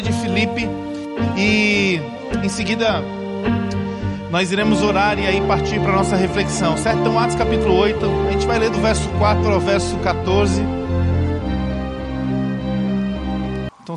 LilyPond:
<<
  \new Staff \with { instrumentName = "Violin section" } { \time 4/4 \key g \minor \tempo 4 = 106 d''1~ | d''1 | a''8 f''8 a''8 f''8 a''8 f''8 a''8 f''8 | a''8 f''8 a''8 f''8 a''8 f''8 a''8 f''8 |
a''8 f''8 a''8 f''8 a''8 f''8 a''8 f''8 | g''8 ees''8 g''8 ees''8 g''8 ees''8 g''8 ees''8 | }
  \new Staff \with { instrumentName = "Violin section" } { \time 4/4 \key g \minor bes'1~ | bes'1 | d''8 f''8 d''8 f''8 d''8 f''8 d''8 f''8 | d''8 f''8 d''8 f''8 d''8 f''8 d''8 f''8 |
c''8 a'8 c''8 a'8 c''8 a'8 c''8 a'8 | c''8 ees''8 c''8 ees''8 c''8 ees''8 c''8 ees''8 | }
  \new Staff \with { instrumentName = "Viola section" } { \time 4/4 \key g \minor bes8 g'8 d'8 r8 bes8 g'8 d'8 r8 | bes8 g'8 d'8 r8 bes8 g'8 d'8 r8 | f'8 a'8 f'8 a'8 f'8 a'8 f'8 a'8 | f'8 a'8 f'8 a'8 f'8 a'8 f'8 a'8 |
f'8 a'8 f'8 a'8 f'8 a'8 f'8 a'8 | ees'8 g'8 ees'8 g'8 ees'8 g'8 ees'8 g'8 | }
  \new Staff \with { instrumentName = "French horn section" } { \time 4/4 \key g \minor bes4 d'4 c'4 bes8 bes16 c'16 | bes4 g2~ g8 r8 | d'4 g'4 f'4 d'8 d'16 ees'16 | f'4 a'4 g'4 f'8 f'16 g'16 |
f'4. f'8 c'4. d'8 | c'2.~ c'8 r8 | }
  \new Staff \with { instrumentName = "Cello section" } { \clef bass \time 4/4 \key g \minor g,8 g,8 g,8 r8 g,8 g,8 g,8 r8 | g,8 g,8 g,8 r8 g,8 g,8 g,8 r8 | d,4 d,4 d,4 d,4 | d,4 d,4 d,4 d,4 |
f,4 f,4 f,4 f,4 | c,4 c,4 c,4 c,4 | }
  \new Staff \with { instrumentName = "Double bass section" } { \clef bass \time 4/4 \key g \minor g,,8 g,,8 g,,8 r8 g,,8 g,,8 g,,8 r8 | g,,8 g,,8 g,,8 r8 g,,8 g,,8 g,,8 r8 | d,4 d,4 d,4 d,4 | d,4 d,4 d,4 d,4 |
f,,4 f,,4 f,,4 f,,4 | c,4 c,4 c,4 c,4 | }
>>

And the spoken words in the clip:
de Filipe. E em seguida nós iremos orar e aí partir para a nossa reflexão, certo? Então, Atos capítulo 8, a gente vai ler do verso 4 ao verso 14. Então,